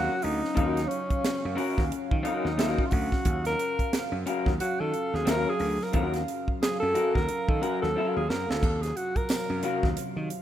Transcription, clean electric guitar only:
0.00 0.12 C#4 medium
0.00 0.12 F#4 medium
0.00 0.13 A#4 medium
0.00 0.12 F5 medium
0.55 0.79 C#4 medium
0.55 0.79 F#4 medium
0.55 0.79 A#4 medium
0.55 0.80 F#5 medium
1.55 1.79 C#4 medium
1.55 1.80 F#4 medium
1.55 1.80 A#4 loud
1.55 1.80 F#5 loud
2.23 2.47 C#4 medium
2.23 2.47 F#4 medium
2.23 2.48 A#4 medium
2.23 2.48 F#5 medium
2.58 2.81 C#4 medium
2.58 2.81 F#4 medium
2.58 2.81 A#4 medium
2.58 2.82 F5 loud
4.26 4.49 C#4 medium
4.26 4.49 F#4 medium
4.26 4.49 A#4 medium
4.26 4.50 F5 medium
5.25 5.49 C#4 medium
5.25 5.49 F#4 medium
5.25 5.50 A#4 medium
5.25 5.50 F5 medium
5.93 6.16 C#4 medium
5.93 6.16 F#4 medium
5.93 6.17 A#4 medium
5.93 6.17 F#5 medium
6.94 7.17 C#4 medium
6.94 7.17 F#4 medium
6.94 7.18 A#4 medium
6.94 7.18 F#5 medium
7.62 7.84 C#4 medium
7.62 7.85 F#4 medium
7.62 7.85 A#4 medium
7.62 7.85 F#5 medium
7.96 8.18 C#4 medium
7.96 8.19 F#4 medium
7.96 8.19 A#4 medium
7.96 8.19 F5 medium
9.63 9.86 C#4 medium
9.63 9.86 F#4 medium
9.63 9.86 A#4 medium
9.63 9.86 F5 loud

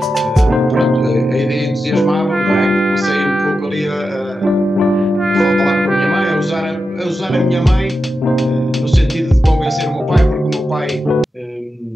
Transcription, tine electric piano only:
0.00 0.53 D3 medium
0.00 0.53 A3 medium
0.00 0.53 F#4 medium
0.00 0.53 G4 medium
0.00 0.16 C5 medium
0.00 0.16 D5 medium
0.00 0.15 A5 medium
0.00 0.15 B5 medium
0.15 0.36 C5 medium
0.15 0.36 A5 medium
0.37 0.72 A4 medium
0.37 0.71 F#5 medium
0.47 0.66 C3 medium
0.47 0.67 A#3 medium
0.47 0.68 D#4 medium
0.52 0.69 C5 loud
0.71 1.70 C3 medium
0.71 1.71 A#3 medium
0.71 1.72 D#4 medium
0.77 1.73 C5 loud
1.91 2.37 G3 medium
1.91 2.38 D4 medium
1.91 2.39 F4 medium
1.97 2.40 B4 medium
2.47 3.62 G3 medium
2.47 3.63 D4 medium
2.47 3.64 F4 medium
2.53 3.65 G4 medium
4.42 4.73 G3 medium
4.42 4.74 D4 medium
4.42 4.75 F4 medium
4.47 4.76 D5 medium
4.76 5.22 G3 medium
4.76 5.23 D4 medium
4.76 5.24 F4 medium
4.81 5.25 D5 medium
5.35 6.49 G3 medium
5.35 6.50 D4 medium
5.35 6.50 F4 medium
5.40 6.51 B4 medium
7.29 8.01 C3 medium
7.29 8.02 A#3 medium
7.29 7.39 D4 medium
7.34 8.04 C5 medium
7.39 8.06 D#4 medium
8.22 9.35 C3 medium
8.22 9.36 A#3 medium
8.22 9.37 D#4 medium
8.27 9.11 C5 medium
9.44 9.65 A#4 soft
9.44 9.65 G5 medium
9.66 10.00 F5 medium
10.00 10.35 G4 medium
10.00 10.35 D#5 medium
10.10 10.84 D3 medium
10.10 10.85 A3 medium
10.10 10.86 F#4 medium
10.16 10.87 C5 medium
11.05 11.24 D3 medium
11.05 11.24 A3 medium
11.05 11.24 F#4 medium
11.10 11.24 B4 medium

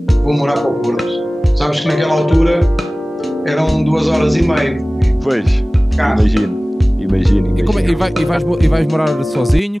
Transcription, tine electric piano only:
0.08 1.40 A#3 medium
0.08 0.51 D4 medium
0.08 0.99 F4 medium
0.08 1.39 A4 medium
0.08 0.52 A#4 loud
0.53 0.97 D4 medium
0.53 0.99 A#4 medium
0.97 1.85 F4 medium
0.97 1.90 C5 loud
1.86 2.30 F4 medium
1.86 2.33 D5 loud
2.31 3.19 D4 medium
2.31 3.17 A#4 loud
3.20 4.12 C4 medium
3.20 5.86 A4 medium
4.13 4.76 A3 medium
4.13 4.77 C4 medium
4.13 4.77 F#4 medium
6.36 6.77 A3 soft
6.36 6.77 C4 soft
6.36 6.77 F#4 medium
7.26 8.59 A#3 medium
7.26 8.12 D4 medium
7.26 8.16 F4 medium
7.26 9.59 A4 medium
7.26 8.18 A#4 medium
8.16 8.60 F4 medium
8.16 9.08 C5 medium
8.60 9.01 A3 soft
8.60 9.01 A#3 soft
8.60 9.01 F4 medium
9.06 9.59 F4 medium
9.06 9.59 D5 loud

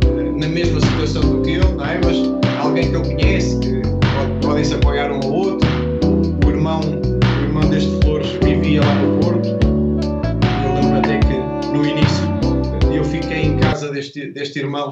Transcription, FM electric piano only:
0.01 0.20 C4 medium
0.01 0.20 D4 medium
0.01 0.21 E4 medium
0.01 0.21 G4 medium
0.01 0.21 B4 medium
1.21 1.40 C4 medium
1.21 1.40 D4 medium
1.21 1.41 E4 medium
1.21 1.41 G4 medium
1.21 1.41 C5 medium
2.01 2.20 C4 medium
2.01 2.20 D4 medium
2.01 2.21 E4 medium
2.01 2.21 G4 medium
2.01 2.21 D5 loud
2.63 3.17 C4 medium
2.63 3.18 D4 medium
2.63 3.18 E4 medium
2.63 3.18 G4 medium
2.63 3.18 B4 loud
3.21 4.37 A3 medium
3.21 4.37 C4 medium
3.21 4.38 D#4 medium
3.21 4.38 F#4 medium
3.21 4.39 B4 medium
4.41 5.97 A3 medium
4.41 5.98 C4 medium
4.41 5.98 D#4 medium
4.41 5.98 F#4 medium
4.41 5.99 B4 loud
6.02 6.20 G3 medium
6.02 6.21 D4 medium
6.02 6.21 E4 medium
6.02 6.21 F#4 medium
6.02 6.21 B4 medium
6.42 6.61 G3 medium
6.42 6.61 D4 medium
6.42 6.61 E4 medium
6.42 6.61 F#4 medium
6.42 6.61 B4 medium
7.61 7.80 G3 medium
7.61 7.81 D4 medium
7.61 7.81 E4 medium
7.61 7.81 F#4 medium
7.61 7.81 C#5 loud
8.41 8.60 G3 medium
8.41 8.60 D4 medium
8.41 8.61 E4 medium
8.41 8.61 F#4 medium
8.41 8.61 D5 loud
9.02 9.57 G3 medium
9.02 9.57 D4 medium
9.02 9.57 E4 medium
9.02 9.58 F#4 medium
9.02 9.58 B4 medium
9.60 10.76 A3 medium
9.60 10.77 D4 medium
9.60 10.77 E4 medium
9.60 10.78 F#4 medium
9.60 10.78 C#5 medium
10.80 12.37 A3 medium
10.80 12.37 D4 medium
10.80 12.38 E4 medium
10.80 12.38 F#4 medium
10.80 12.38 C#5 loud
12.41 12.60 C4 medium
12.41 12.60 D4 medium
12.41 12.61 E4 medium
12.41 12.61 G4 medium
12.41 12.61 B4 medium
12.81 13.00 C4 medium
12.81 13.00 D4 medium
12.81 13.01 E4 medium
12.81 13.01 G4 medium
12.81 13.01 B4 medium

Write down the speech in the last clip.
na mesma situação do que ele, não é? Mas alguém que ele conhece, que, que pode, podem se apoiar um ao outro. O, o, irmão, o irmão deste Flores vivia lá no Porto, e eu lembro até que no início eh, eu fiquei em casa deste, deste irmão